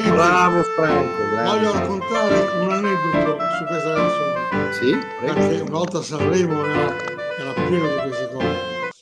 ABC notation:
X:1
M:4/4
L:1/16
Q:1/4=108
K:Flyd
V:1 name="Bandoneon"
A12 z2 c d- | d3 e c3 d e f e2 d3 c | B3 A4 z6 z A B- | B3 d B3 c d e d2 c3 B |]
V:2 name="Nylon-string guitar" clef=bass
[F,,C,F,A,CF]2 z4 [F,,C,F,A,CF]2 z4 [F,,C,F,A,CF]2 z2 | [D,F,A,DE]2 z4 [D,F,A,DE]2 z4 [D,F,A,DE]2 z2 | [G,,B,,D,G,B,G]2 z4 [G,,B,,D,G,B,G]2 z4 [G,,B,,D,G,B,G]2 z2 | [F,,B,,D,B,F]2 z4 [F,,B,,D,B,F]2 z4 [F,,B,,D,B,F]2 z2 |]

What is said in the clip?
Senti, Bravo Franco, grazie. voglio raccontare un aneddoto su questa canzone. Sì, prego. perché una volta a Sanremo era, era pieno di queste cose.